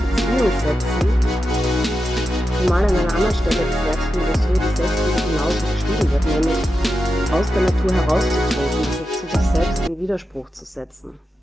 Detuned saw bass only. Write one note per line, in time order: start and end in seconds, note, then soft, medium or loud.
0.00 0.61 F#1 loud
0.59 0.99 B1 medium
1.01 1.62 B1 medium
1.64 2.24 B1 loud
2.26 2.66 B1 loud
2.68 3.28 D#1 loud
3.30 3.91 D#1 loud
3.93 4.33 D#1 medium
4.34 4.95 G#1 medium
4.97 5.58 G#1 medium
5.60 5.99 G#1 medium
6.01 6.62 F#1 loud
6.64 7.24 F#1 loud
7.26 7.66 B1 loud
7.68 8.28 B1 loud
8.30 8.81 B1 loud
8.83 8.93 B1 medium
9.34 9.87 D#1 medium